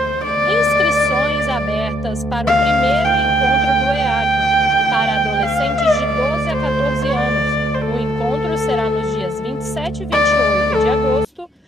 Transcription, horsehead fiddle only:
Already playing: C5
0.23 D5
2.47 F5
3.04 G5
3.95 G5
5.42 F5
5.78 D5
6.45 D5
6.53 C5
7.02 D5
7.74 C5
7.82 A4
10.12 D5
10.74 A4

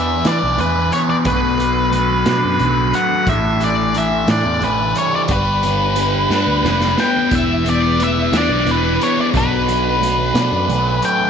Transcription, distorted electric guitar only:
Already playing: E3 B3
0.25 D4
0.59 E3
0.92 B3
1.25 B2
1.59 F#3
1.92 F#3
2.27 D4
2.60 F#3
2.94 A3
3.28 A2
3.61 E3
3.95 E3
4.29 D4
4.63 E3
4.95 G3
5.29 G3
5.63 B3
5.97 G3
6.31 D4
6.64 G3
6.98 B3
7.31 E3
7.65 B3
7.99 E3
8.33 D4
8.66 E3
9.00 B3
9.34 B2
9.68 F#3
10.00 F#3
10.35 D4
10.69 F#3
11.03 A3

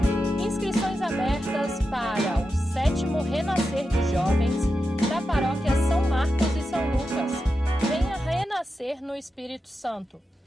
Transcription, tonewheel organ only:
0.03 A3 G#5 E6
2.85 C#5 F5 D#6
4.25 C5 G#5 D6
5.69 B4 E5 C#6

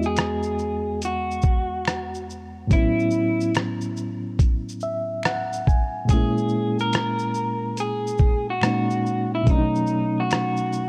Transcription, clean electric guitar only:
0.06 G#4
1.05 F#4
2.73 E4
6.10 G#4
6.81 A#4
7.80 G#4
8.50 F#4
9.35 E4
9.50 D#4
10.20 F#4

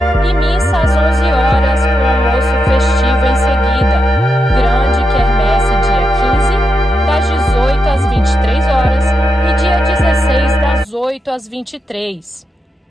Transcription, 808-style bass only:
Already playing: D2
0.15 G1
0.61 G2
0.72 G1
0.83 C2
1.29 A#1
1.52 C2
2.67 C2
3.81 C2
4.16 C3
4.50 G1
4.84 D2
5.01 G1
5.19 F1
6.33 G1
6.90 D2
7.48 G1
7.93 G2
8.05 G1
8.16 C2
8.62 A#1
8.85 C2
9.99 C2

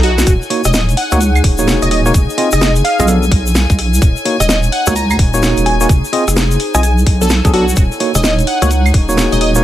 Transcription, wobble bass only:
Already playing: B1
0.27 D#1
0.65 D#1
1.12 C#2
1.44 D#1
1.82 D#1
2.14 F1
2.53 F1
2.99 B1
3.31 B1
3.70 B1
4.02 D#1
4.40 D#1
4.87 C#2
5.19 D#1
5.57 D#1
5.89 F1
6.28 F1
6.75 B1
7.07 B1
7.45 B1
7.77 D#1
8.15 D#1
8.62 C#2
8.94 D#1
9.32 D#1

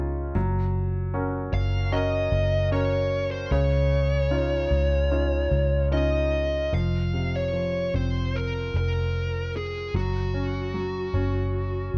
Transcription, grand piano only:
Already playing: C#3 C#4 D#4 F4
0.35 F#3
1.14 C#4 F#4 A#4
1.92 C#4 F#4 A#4
2.71 C#4 F#4 A#4
3.52 C#3
4.30 C#4 D#4 F4
5.11 C#4 D#4 F4
5.91 C#4 D#4 F4
6.73 F3
7.13 C3
7.53 F3
7.94 C4
9.94 F#3
10.34 C#4
10.74 F#3
11.14 C#4

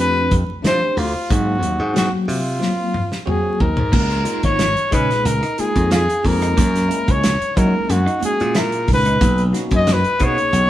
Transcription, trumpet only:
0.00 B4
0.66 C5
0.98 F4
1.31 F#4
1.97 F#4
2.28 F4
3.28 G#4
3.61 A#4
4.44 C#5
4.93 B4
5.25 A#4
5.60 G#4
5.93 G#4
6.26 A#4
7.11 C#5
7.57 A#4
7.90 F#4
8.24 G#4
8.58 A#4
8.93 B4
9.76 D#5
9.92 B4
10.24 C#5

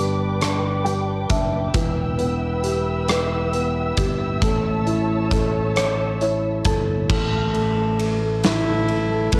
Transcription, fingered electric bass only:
Already playing: G1
1.30 F#1
1.74 E1
3.97 G1
4.42 A1
6.65 G1
7.09 A1
9.32 A1

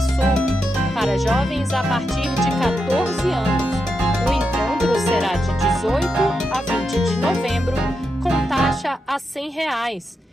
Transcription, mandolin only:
0.20 C4 E4 C5 G5
0.74 C4 E4 C5 G5
1.28 C4 E4 C5 G5
1.82 C4 E4 C5 G5
2.37 C4 F4 C5 G#5
2.91 C4 F4 C5 G#5
3.45 C4 F4 C5 G#5
3.99 C4 F4 C5 G#5
4.53 C#4 F4 C5 A#5
5.06 C#4 F4 C5 A#5
5.60 C4 F4 D#5 G#5
6.14 C4 F4 D#5 G#5
6.68 C#4 F4 C5 A#5
7.22 C#4 F4 C5 A#5
7.76 C4 F4 D#5 G#5
8.29 C4 F4 D#5 G#5
8.56 C4 F4 D#5 G#5

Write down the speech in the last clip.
Sul, para jovens a partir de 14 anos o encontro será de 18 a 20 de novembro, com taxa a 100 reais.